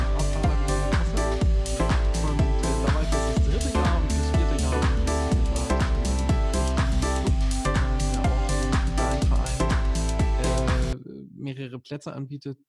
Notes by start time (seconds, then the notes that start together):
Already playing: G1 C4 D4 G4 A4 C5 D5 E5 G5
0.19 G1, open hi-hat, ride
0.24 D5
0.33 ride
0.43 D4 G4 C5 F5, kick, ride
0.68 G1 D4 G4 C5 D5, open hi-hat, ride
0.93 kick, snare, clap, ride
1.06 A1, ride
1.17 E4 G4 A4 D5, open hi-hat, ride
1.25 A4
1.30 snare
1.41 A1, kick, ride
1.66 open hi-hat, ride
1.80 A1 E4 G4 A4 C5
1.90 kick, snare, clap, ride
2.03 E5, ride
2.14 A1, snare, open hi-hat, ride
2.27 ride
2.39 E4 G4 A4 E5, kick, ride
2.63 A1 E4 G4 A4 C5, open hi-hat, ride
2.87 kick, snare, clap, open hi-hat
3.02 A1, snare
3.12 E4 G4 A4 D5, open hi-hat, ride
3.26 snare
3.37 D2, kick, ride
3.50 snare
3.60 open hi-hat, ride
3.75 D2 D4 F#4 A4 C5, ride
3.85 kick, snare, clap, ride
4.10 D2, open hi-hat, ride
4.17 F#5
4.23 D5, ride
4.34 D4 F#4 A4 E5, kick, ride
4.58 D2, open hi-hat, ride
4.72 D4 F#4 A4 B4
4.82 kick, snare, clap, ride
4.97 D2, ride
5.07 E4 G4 A4 D5, open hi-hat, ride
5.21 snare
5.32 C2, kick, closed hi-hat, ride
5.46 closed hi-hat
5.56 open hi-hat, ride
5.70 C2 E4 G4 A4 C5, closed hi-hat
5.80 kick, snare, clap, closed hi-hat, ride
5.95 ride
5.99 E5
6.04 C2, snare, open hi-hat, ride
6.17 G5, closed hi-hat, ride
6.29 E4 G4 A4 E5, kick, closed hi-hat, ride
6.53 C2 E4 G4 A4 C5, open hi-hat, ride
6.68 closed hi-hat
6.78 kick, snare, clap, closed hi-hat, open hi-hat
6.91 C2, snare, closed hi-hat
7.02 E4 G4 A4 D5, open hi-hat, ride
7.16 snare, closed hi-hat
7.27 G1, kick, closed hi-hat, ride
7.41 snare, closed hi-hat
7.45 G4
7.51 open hi-hat, ride
7.63 G1 D4 G4 C5 D5, closed hi-hat, ride
7.74 kick, snare, clap, closed hi-hat, ride
7.99 G1, open hi-hat, ride
8.13 closed hi-hat, ride
8.24 D4 G4 C5 F5, kick, closed hi-hat, ride
8.49 G1 D4 G4 C5 D5, open hi-hat, ride
8.63 closed hi-hat
8.73 kick, snare, clap, closed hi-hat, ride
8.87 A1, closed hi-hat, ride
8.97 E4 G4 A4 D5, open hi-hat, ride
9.11 snare, closed hi-hat
9.19 A1 A4, kick, closed hi-hat, ride
9.36 E5, closed hi-hat
9.46 open hi-hat, ride
9.60 A1 E4 G4 A4 C5, closed hi-hat
9.69 kick, snare, clap, closed hi-hat, ride
9.85 ride
9.95 A1, open hi-hat, ride
10.09 closed hi-hat, ride
10.19 E4 G4 A4 E5, kick, closed hi-hat, ride
10.44 A1 E4 G4 A4 C5, snare, open hi-hat, ride
10.57 closed hi-hat, ride
10.68 kick, snare, clap, closed hi-hat, open hi-hat
10.82 A1, snare, closed hi-hat